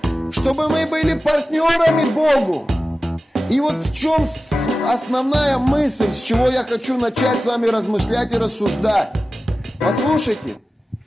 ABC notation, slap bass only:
X:1
M:4/4
L:1/16
Q:1/4=91
K:Elyd
V:1 name="Slap bass" clef=bass
E,,2 E,, z F,, z E, z4 C, z4 | E,,2 E,, z F,, z E, z4 C, z4 | B,,,2 B,,, z C,, z B,, z4 =A,, z4 | B,,,2 B,,, z C,,2 z4 z B,, z4 |]